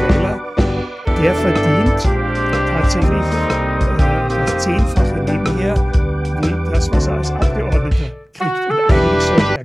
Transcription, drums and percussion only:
0.10 kick, snare
0.58 kick, snare, crash
1.07 kick, crash
1.38 closed hi-hat
1.55 cross-stick, closed hi-hat
1.86 kick, closed hi-hat
2.04 kick, closed hi-hat
2.35 closed hi-hat
2.53 cross-stick, closed hi-hat
2.83 kick, cross-stick, closed hi-hat
3.02 kick, closed hi-hat
3.32 closed hi-hat
3.50 cross-stick, closed hi-hat
3.81 kick, closed hi-hat
3.99 kick, closed hi-hat
4.30 closed hi-hat
4.47 cross-stick, closed hi-hat
4.78 kick, cross-stick, closed hi-hat
4.96 kick, closed hi-hat
5.27 closed hi-hat
5.46 cross-stick, closed hi-hat
5.76 kick, closed hi-hat
5.93 kick, closed hi-hat
6.25 closed hi-hat
6.43 cross-stick, closed hi-hat
6.74 kick, closed hi-hat
6.93 kick, closed hi-hat
7.23 closed hi-hat
7.42 kick, cross-stick, closed hi-hat
7.72 kick, closed hi-hat
7.91 kick, crash
8.89 kick, crash
9.20 ride
9.38 snare, ride

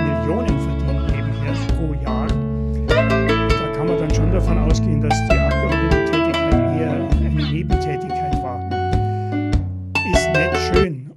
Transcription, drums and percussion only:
0.48 kick
1.09 kick
1.69 kick
2.29 kick
2.90 kick
3.50 kick
4.10 kick
4.70 kick
5.31 kick
5.91 kick
6.52 kick
7.12 kick
7.72 kick
8.33 kick
8.93 kick
9.53 kick
10.14 kick
10.74 kick

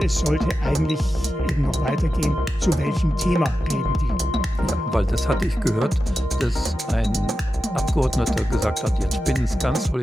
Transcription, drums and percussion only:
0.01 kick, high tom, claves
0.26 closed hi-hat
0.40 mid tom, high tom
0.51 finger snap, kick
0.65 high tom
0.75 closed hi-hat, high bongo
0.90 claves
1.00 kick, high tom
1.24 closed hi-hat, high tom
1.49 finger snap, kick, closed hi-hat
1.63 high tom
1.73 closed hi-hat, claves
1.88 mid tom, high tom, high bongo
1.98 kick
2.23 closed hi-hat, high tom
2.47 finger snap, kick, high tom
2.62 claves
2.72 closed hi-hat, high bongo
2.86 high tom
2.96 kick
3.11 high tom
3.21 closed hi-hat
3.35 high bongo
3.46 finger snap, kick, closed hi-hat, high tom, claves
3.70 closed hi-hat, mid tom, high tom
3.95 kick
4.09 high tom
4.19 closed hi-hat
4.34 mid tom, high tom, claves
4.44 finger snap, kick, closed hi-hat
4.69 closed hi-hat, high tom, high bongo
4.93 kick, high tom
5.18 closed hi-hat, claves
5.32 high tom, high bongo
5.42 finger snap, kick, closed hi-hat
5.57 mid tom, high tom
5.67 closed hi-hat
5.81 mid tom, high bongo
5.92 kick, maracas
6.06 high tom, maracas
6.16 closed hi-hat, claves
6.31 maracas
6.41 finger snap, kick, high tom, maracas
6.56 maracas
6.65 closed hi-hat, high tom, high bongo
6.79 maracas
6.89 kick, maracas
7.04 high tom, claves, maracas
7.15 closed hi-hat
7.29 high tom, high bongo, maracas
7.39 finger snap, kick, closed hi-hat, maracas
7.54 maracas
7.64 closed hi-hat, mid tom, high tom
7.78 maracas
7.88 kick, high tom, claves, maracas
8.02 maracas
8.13 closed hi-hat
8.26 mid tom, high tom, maracas
8.37 finger snap, kick, maracas
8.52 high tom, maracas
8.62 closed hi-hat, high bongo
8.76 claves, maracas
8.86 kick, high tom, maracas
9.01 maracas
9.11 closed hi-hat, high tom
9.26 maracas
9.36 finger snap, kick, closed hi-hat, maracas
9.50 high tom, maracas
9.60 closed hi-hat, claves
9.75 mid tom, high tom, high bongo, maracas
9.85 kick, maracas

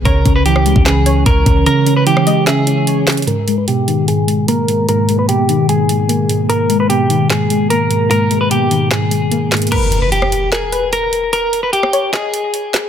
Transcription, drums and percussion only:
0.05 kick, closed hi-hat
0.26 kick, closed hi-hat
0.46 closed hi-hat
0.56 cross-stick
0.66 closed hi-hat
0.76 kick
0.86 snare, clap, closed hi-hat
1.06 closed hi-hat
1.26 kick, closed hi-hat
1.46 kick, closed hi-hat
1.66 closed hi-hat
1.87 closed hi-hat
2.07 closed hi-hat
2.17 cross-stick
2.27 closed hi-hat
2.47 snare, clap, closed hi-hat
2.67 closed hi-hat
2.87 closed hi-hat
3.07 snare, clap, closed hi-hat, open hi-hat
3.12 closed hi-hat
3.17 closed hi-hat
3.22 closed hi-hat
3.27 closed hi-hat
3.48 closed hi-hat
3.68 closed hi-hat
3.88 closed hi-hat
4.08 closed hi-hat
4.28 closed hi-hat
4.48 closed hi-hat
4.68 closed hi-hat
4.89 closed hi-hat
5.09 closed hi-hat
5.29 closed hi-hat
5.49 closed hi-hat
5.69 closed hi-hat
5.89 closed hi-hat
6.09 closed hi-hat
6.30 closed hi-hat
6.50 closed hi-hat
6.70 closed hi-hat
6.90 closed hi-hat
7.10 closed hi-hat
7.30 snare, clap, closed hi-hat
7.50 closed hi-hat
7.70 closed hi-hat
7.91 closed hi-hat
8.11 closed hi-hat
8.31 closed hi-hat
8.51 closed hi-hat
8.71 closed hi-hat
8.91 snare, clap, closed hi-hat
9.11 closed hi-hat
9.32 closed hi-hat
9.52 snare, clap, closed hi-hat
9.57 closed hi-hat
9.62 closed hi-hat
9.67 closed hi-hat
9.72 closed hi-hat, crash
9.92 closed hi-hat
10.12 closed hi-hat
10.22 cross-stick
10.32 closed hi-hat
10.52 snare, clap, closed hi-hat
10.72 closed hi-hat
10.93 closed hi-hat
11.13 closed hi-hat
11.33 closed hi-hat
11.53 closed hi-hat
11.73 closed hi-hat
11.83 cross-stick
11.93 closed hi-hat
12.13 snare, clap, closed hi-hat
12.34 closed hi-hat
12.54 closed hi-hat
12.74 snare, clap, closed hi-hat

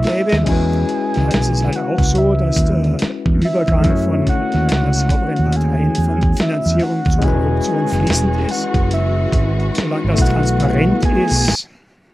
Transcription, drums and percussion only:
0.04 snare, open hi-hat
0.29 snare, closed hi-hat
0.46 kick, closed hi-hat, crash
0.89 closed hi-hat
1.14 snare, closed hi-hat
1.31 snare, closed hi-hat
1.61 snare
1.73 closed hi-hat
1.98 kick, closed hi-hat
2.15 closed hi-hat
2.56 kick, closed hi-hat
2.84 closed hi-hat
2.99 snare, closed hi-hat
3.26 kick
3.42 open hi-hat
3.67 kick, closed hi-hat
3.84 kick, closed hi-hat
4.27 kick, closed hi-hat
4.52 snare, closed hi-hat
4.69 snare, closed hi-hat
4.98 snare
5.09 kick, closed hi-hat
5.36 closed hi-hat
5.52 closed hi-hat
5.95 closed hi-hat
6.21 kick, closed hi-hat
6.37 snare, closed hi-hat
6.79 open hi-hat
7.05 kick, closed hi-hat
7.22 kick, closed hi-hat
7.64 closed hi-hat
7.90 snare, closed hi-hat
8.07 snare, closed hi-hat
8.36 snare
8.49 closed hi-hat
8.74 kick, closed hi-hat
8.91 closed hi-hat
9.32 kick, closed hi-hat
9.60 closed hi-hat
9.75 snare, closed hi-hat
10.18 kick, open hi-hat
10.43 closed hi-hat
10.60 closed hi-hat
11.02 kick, closed hi-hat
11.28 snare, closed hi-hat
11.45 snare, closed hi-hat

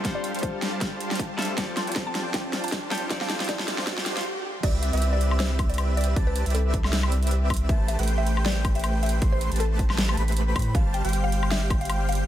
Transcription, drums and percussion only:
0.05 kick, snare, closed hi-hat
0.24 closed hi-hat
0.35 closed hi-hat
0.39 closed hi-hat
0.43 kick, closed hi-hat
0.62 snare, closed hi-hat
0.81 kick, snare, closed hi-hat
1.01 closed hi-hat
1.11 snare, closed hi-hat
1.15 kick, closed hi-hat
1.20 closed hi-hat
1.39 snare, closed hi-hat
1.42 closed hi-hat
1.45 closed hi-hat
1.58 kick, snare, closed hi-hat
1.77 snare, closed hi-hat
1.87 closed hi-hat
1.92 closed hi-hat
1.96 kick, snare, closed hi-hat
2.15 snare, closed hi-hat
2.34 kick, snare, closed hi-hat
2.53 snare, closed hi-hat
2.64 closed hi-hat
2.68 closed hi-hat
2.72 kick, snare, closed hi-hat
2.91 snare, closed hi-hat
2.95 closed hi-hat
2.98 closed hi-hat
3.10 kick, snare, closed hi-hat
3.21 snare
3.29 snare, closed hi-hat
3.40 snare, closed hi-hat
3.44 closed hi-hat
3.49 kick, snare, closed hi-hat
3.59 snare
3.68 snare, closed hi-hat
3.78 snare
3.87 kick, snare, closed hi-hat
3.98 snare
4.06 snare, closed hi-hat
4.17 snare, closed hi-hat
4.21 closed hi-hat
4.63 kick, closed hi-hat, crash
4.83 closed hi-hat
4.93 closed hi-hat
4.97 closed hi-hat
5.02 closed hi-hat
5.21 closed hi-hat
5.31 high woodblock
5.40 snare, closed hi-hat
5.59 kick, closed hi-hat, high woodblock
5.70 closed hi-hat
5.74 closed hi-hat
5.78 closed hi-hat, high woodblock
5.97 closed hi-hat
6.01 closed hi-hat
6.04 closed hi-hat
6.16 kick, closed hi-hat
6.36 closed hi-hat
6.46 closed hi-hat
6.50 closed hi-hat
6.55 closed hi-hat
6.74 kick, closed hi-hat
6.84 snare, high woodblock
6.93 snare, closed hi-hat
7.03 high woodblock
7.12 closed hi-hat
7.23 closed hi-hat
7.27 closed hi-hat
7.31 closed hi-hat
7.50 kick, closed hi-hat, high woodblock
7.54 closed hi-hat
7.57 closed hi-hat
7.69 kick, closed hi-hat
7.88 closed hi-hat
7.99 closed hi-hat
8.03 closed hi-hat
8.08 closed hi-hat
8.27 closed hi-hat
8.37 high woodblock
8.46 snare, closed hi-hat
8.65 kick, closed hi-hat, high woodblock
8.75 closed hi-hat
8.79 closed hi-hat
8.84 closed hi-hat, high woodblock
9.03 closed hi-hat
9.06 closed hi-hat
9.09 closed hi-hat
9.22 kick, closed hi-hat
9.41 closed hi-hat
9.52 closed hi-hat
9.56 closed hi-hat
9.60 closed hi-hat
9.79 kick, closed hi-hat
9.90 snare, high woodblock
9.98 snare, closed hi-hat
10.09 high woodblock
10.17 closed hi-hat
10.28 closed hi-hat
10.32 closed hi-hat
10.37 closed hi-hat
10.56 kick, closed hi-hat, high woodblock
10.59 closed hi-hat
10.62 closed hi-hat
10.75 kick, closed hi-hat
10.94 closed hi-hat
11.05 closed hi-hat
11.09 closed hi-hat
11.13 closed hi-hat
11.32 closed hi-hat
11.43 high woodblock
11.51 snare, closed hi-hat
11.70 kick, closed hi-hat, high woodblock
11.81 closed hi-hat
11.85 closed hi-hat
11.90 closed hi-hat, high woodblock
12.09 closed hi-hat
12.12 closed hi-hat
12.15 closed hi-hat

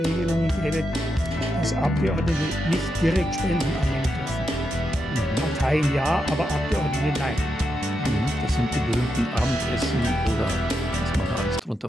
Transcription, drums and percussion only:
0.04 snare, closed hi-hat, tambourine
0.28 closed hi-hat
0.49 kick, closed hi-hat
0.72 closed hi-hat
0.95 snare, closed hi-hat, tambourine
1.17 kick, closed hi-hat
1.30 snare
1.41 snare
1.63 high tom
1.85 mid tom
1.97 mid tom
2.07 floor tom
2.18 floor tom
2.28 kick, crash
2.41 snare
2.51 closed hi-hat
2.73 snare, closed hi-hat, tambourine
2.95 closed hi-hat
3.16 kick, closed hi-hat
3.38 closed hi-hat
3.60 snare, closed hi-hat, tambourine
3.73 snare
3.83 kick, closed hi-hat
4.04 kick, closed hi-hat
4.27 closed hi-hat
4.48 snare, closed hi-hat, tambourine
4.71 closed hi-hat
4.93 kick, closed hi-hat
5.16 closed hi-hat
5.37 snare, closed hi-hat, tambourine
5.49 snare
5.60 kick, closed hi-hat
5.83 closed hi-hat
6.05 closed hi-hat
6.28 snare, closed hi-hat, tambourine
6.49 closed hi-hat
6.72 kick, closed hi-hat
6.93 closed hi-hat
7.15 snare, closed hi-hat, tambourine
7.37 kick, closed hi-hat
7.59 kick, closed hi-hat
7.83 closed hi-hat
8.05 snare, closed hi-hat, tambourine
8.27 closed hi-hat
8.49 kick, closed hi-hat
8.72 closed hi-hat
8.93 kick, snare, closed hi-hat, tambourine
9.05 snare
9.15 closed hi-hat
9.37 kick, crash
9.48 tambourine
9.60 closed hi-hat
9.80 closed hi-hat, tambourine
9.82 snare, tambourine
10.02 closed hi-hat, tambourine
10.15 tambourine
10.26 kick, closed hi-hat, tambourine
10.47 closed hi-hat, tambourine
10.58 tambourine
10.70 snare, closed hi-hat, tambourine
10.93 closed hi-hat, tambourine
11.14 kick, closed hi-hat
11.26 tambourine
11.37 closed hi-hat

